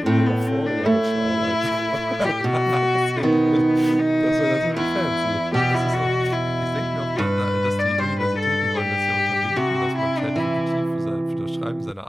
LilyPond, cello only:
\new Staff \with { instrumentName = "Cello" } { \time 3/4 \key e \minor \tempo 4 = 76 c'16 b16 c'16 d'16 e'4.~ e'16 g'16 | fis'4 b4 dis'4 | e'4 g'16 e'16 fis'8 e'4 | b'8. d''16 c''16 b'16 a'8 g'4 |
fis'8 e'16 d'16 e'8 r4. | }